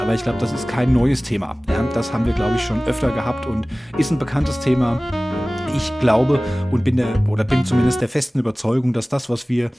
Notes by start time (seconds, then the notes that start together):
Already playing: A#1 F#4
0.21 F4
0.31 F#1 A3 D4 G4 B4
0.53 F#3 G#3 C#4 A#4
0.87 C#2
0.99 A#1
1.33 D2
1.68 D#2 F#3 C#4 F4 G#4 C5
2.24 C#2 F4
2.35 A#1 F#4
2.60 F4
2.73 D#4
3.04 D#2 C#4
3.71 A#1
3.93 G#3 C#4 F#4 A#4
4.40 D#2 C#4
4.99 F4
5.09 F#2 D#4
5.30 G#3 C#4 F#4 A#4
5.47 F4
5.67 D#4
5.78 D#2
6.33 A#3 D#4 G#4 C5
6.46 F#2
7.01 G#3 C#4 F#4 A#4, muted upright bass stroke
7.15 G#2
7.49 F#2 F4
7.70 G#3 C#4 F#4 A#4
7.83 D#2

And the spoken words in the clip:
Aber ich glaube, das ist kein neues Thema. Ja? Das haben wir, glaube ich, schon öfter gehabt und ist ein bekanntes Thema. Ich glaube und bin der oder bin zumindest der festen Überzeugung, dass das, was wir